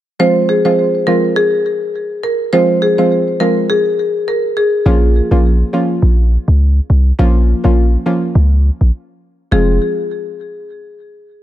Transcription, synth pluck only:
0.19 F3 G#3 C4 F4
0.65 F3 G#3 C4 F4
1.07 F3 G#3 C4 F4
2.53 F3 G#3 C4 F4
2.98 F3 G#3 C4 F4
3.40 F3 G#3 C4 F4
4.86 F3 A#3 C#4 F4
5.31 F3 A#3 C#4 F4
5.73 F3 A#3 C#4 F4
7.19 F3 A#3 C#4 F4
7.64 F3 A#3 C#4 F4
8.06 F3 A#3 C#4 F4
9.51 F3 G#3 C4 F4

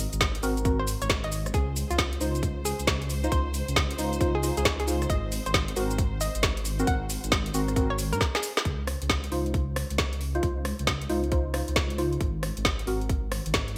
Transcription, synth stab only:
0.43 C4 F#4 A#4
0.65 C4 F#4 A#4
2.20 D#4 F4 C5
3.24 D#4 F4 C5
3.98 D#4 F4 C5
4.21 D#4 F4 C5
4.43 D#4 F4 C5
4.87 D#4 F4 C5
5.76 C4 F#4 A#4
6.79 C4 F#4 A#4
7.54 C4 F#4 A#4
7.76 C4 F#4 A#4
9.32 D#4 F4 C5
10.35 D#4 F4 C5
11.09 D#4 F4 C5
11.32 D#4 F4 C5
11.54 D#4 F4 C5
11.98 D#4 F4 C5
12.87 C4 F#4 A#4

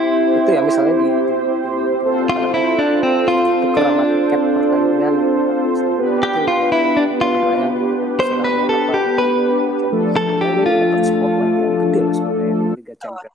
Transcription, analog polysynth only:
Already playing: C4 E4 G4 C5
2.05 C4 F4 A4 C5
5.98 B3 D4 G4 B4
9.92 F3 A3 D4 A4

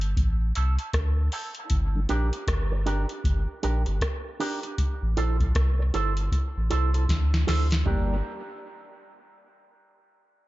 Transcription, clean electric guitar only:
0.55 C4 E4 A4
0.79 C4 E4 A4
1.32 C4 E4 A4
2.09 D4 G4 A#4
2.72 muted clean electric guitar stroke
2.86 D4 G4 A#4
3.63 D4 G4 A#4
3.86 muted clean electric guitar stroke
4.40 D4 G4 A#4
4.63 muted clean electric guitar stroke
5.17 E4 A4 C5
5.79 muted clean electric guitar stroke
5.94 E4 A4 C5
6.70 E4 A4 C5
6.94 E4 A4 C5
7.47 E4 A4 C5
7.86 D4 G4 A#4

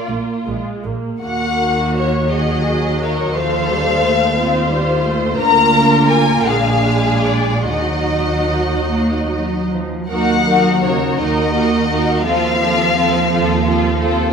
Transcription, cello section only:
0.08 A#2
0.47 A#2
0.84 A#2
1.22 D#3
3.37 D#3
5.38 D3
6.46 A#2
7.66 D#3
8.89 A#3
9.31 F#3
9.71 F3
10.10 F#3
10.85 C#3
11.21 D#3
12.27 F3

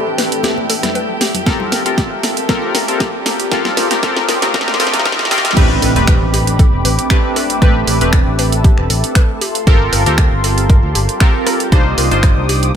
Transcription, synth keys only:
Already playing: A3 C4 D4 G4 B4
1.46 C4 F4 G4 A4 A#4
1.86 C4 F4 G4 A4 A#4
2.49 C4 F4 G4 A4 A#4
2.88 C4 F4 G4 A4 A#4
3.51 C4 F4 G4 A4 A#4
3.91 A3 C4 F4 G4 A#4
4.03 C4 F4 G4 A4 A#4
4.42 A3 C4 F4 G4 A#4
4.54 A3 C4 F4 G4 A#4
4.80 A3 C4 F4 G4 A#4
5.05 A3 C4 F4 G4 A#4
5.31 A3 C4 F4 G4 A#4
5.57 A3 C4 D4 G4 B4
5.96 A3 C4 D4 G4 B4
7.11 A3 C4 D4 G4 B4
7.62 A3 C4 D4 G4 B4
8.01 A3 C4 D4 G4 B4
9.67 C4 F4 G4 A4 A#4
10.06 C4 F4 G4 A4 A#4
11.21 C4 F4 G4 A4 A#4
11.72 A#3 D4 D#4 F4 C5
12.11 A#3 D4 D#4 F4 C5

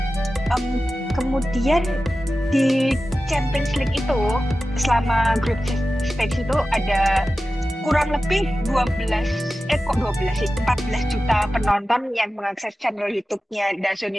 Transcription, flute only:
0.15 D5
0.36 E5
0.57 F#5
1.42 E5
1.63 F#5
1.85 D5
2.06 E5
2.27 D5
2.91 E5
3.12 G5
3.34 F#5
3.55 D5
3.76 E5
3.97 F#5
4.83 G5
5.04 F#5
5.25 D5
5.46 E5
5.68 D5
6.31 E5
6.53 E5
6.74 F#5
6.95 D5
7.17 E5
7.38 F#5
8.23 E5
8.44 F#5
8.65 D5
8.87 E5
9.08 D5
9.72 E5
9.93 G5
10.15 F#5
10.36 D5
10.57 E5
10.78 F#5
11.63 G5

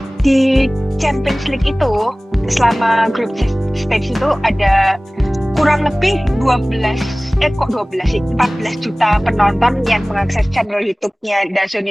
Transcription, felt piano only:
Already playing: G3 D4 F#4 B4
0.53 G3 D4
0.57 B4 F#5
2.32 G3 D4
2.36 F#4 A4
2.45 B4
2.71 E5
2.90 B4 D5
3.06 G4 B4
3.26 E4 G4
3.38 G3 D4
3.43 F4 B4
5.17 G3 D4
5.21 F4 G4
5.76 B4 D5
5.92 D5 F5
6.11 E5 G5
6.24 C3 C4
6.28 E4 B4
8.03 E3 C4
8.07 E4 B4
9.10 F#3 C#4
9.15 E4 A4
9.23 A#4

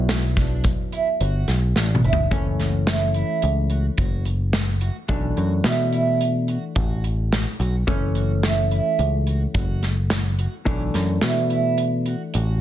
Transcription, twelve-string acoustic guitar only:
0.09 C#4
0.37 D4
0.93 E4
1.21 F#4
1.76 D4
2.05 E4
2.32 C#4
2.60 F#4
2.87 E4
3.15 E4
3.70 F#4
3.98 F#4
4.54 F#4
4.82 F#4
5.10 C#4
5.38 F#4
5.65 E4
5.93 E4
6.49 F#4
6.77 F#4
7.33 F#4
7.61 F#4
7.89 C#4
8.17 F#4
8.44 E4
8.72 E4
9.27 F#4
9.56 F#4
10.11 F#4
10.40 F#4
10.68 C#4
10.96 F#4
11.23 E4
11.51 E4
12.07 F#4
12.35 F#4

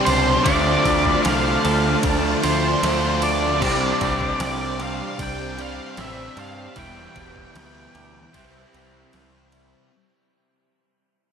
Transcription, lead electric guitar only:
0.05 C5
0.43 D5
1.23 F5
2.44 C5
3.23 D5
4.42 D5
4.83 F5
5.22 G5
5.61 F5
6.00 E5
6.39 F5
6.79 G5

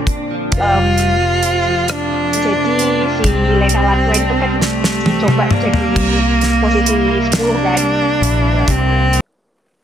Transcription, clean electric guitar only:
Already playing: A#2 D3 F3 C4
0.07 D4
0.31 F3
0.54 F2
0.77 F3
0.99 A3
1.21 C3
1.43 C4
1.66 F3
1.88 F2
2.11 F3
2.34 A3
2.56 C3
2.79 C4
3.02 F3
3.25 C3
3.47 G3
3.69 C4
3.92 G3
4.15 D4
4.38 G3
4.60 C3
4.83 G3
5.06 C4
5.28 G3
5.51 D4
5.74 G3
5.96 C3
6.19 A#3
6.41 G3
6.63 A#3
6.85 E4
7.08 A#3
7.31 C3
7.54 A#3
7.77 G3
7.99 A#3
8.22 E4
8.44 A#3
8.68 C3
8.90 A#3
9.13 G3

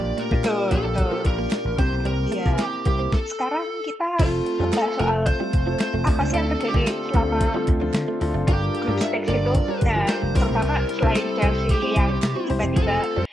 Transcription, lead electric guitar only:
Already playing: D5
0.19 A#4
0.73 A4
1.27 A#4
1.79 C5
2.07 A#4
2.60 G4
2.87 G4
3.13 A4
4.20 F4
4.74 A4
5.00 A#4
5.27 C5
5.80 C5
6.34 A4
6.61 A4
6.68 G4
6.75 A4
8.48 G4
9.02 E5
9.29 D5
10.09 C5
10.36 A#4
11.16 A4
11.70 G4
12.77 A4

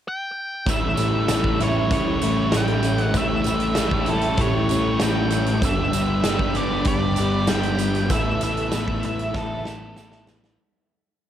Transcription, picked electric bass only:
0.66 A1
0.97 A1
1.29 A1
1.60 A1
1.91 A1
2.22 A1
2.54 A1
3.14 A1
3.46 A1
3.77 A1
4.08 A1
4.38 A1
4.70 A1
5.00 A1
5.61 G1
5.93 G1
6.24 G1
6.55 G1
6.86 G1
7.18 G1
7.49 G1
8.10 A1
8.42 A1
8.73 A1
9.05 A1
9.34 A1
9.67 A1
9.98 A1

